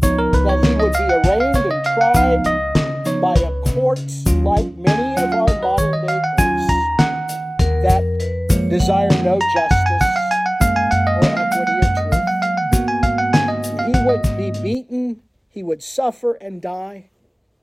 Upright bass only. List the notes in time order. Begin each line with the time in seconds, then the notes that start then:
0.03 C#2
0.33 C#2
1.24 C#2
1.54 C#3
2.15 C#2
2.45 C#2
2.75 C#3
3.36 C#2
3.66 C#3
4.26 D#2
4.57 D#2
5.47 D#2
5.78 D#3
6.39 D#2
6.69 D#2
6.99 D#3
7.59 D#2
7.90 F2
8.50 F#2
8.80 F#2
9.71 F#2
10.01 F#3
10.61 F#2
10.92 F#2
11.22 F#3
11.82 F#2
12.13 F#3
12.73 G#2
13.03 G#2
13.94 G#2
14.24 G#2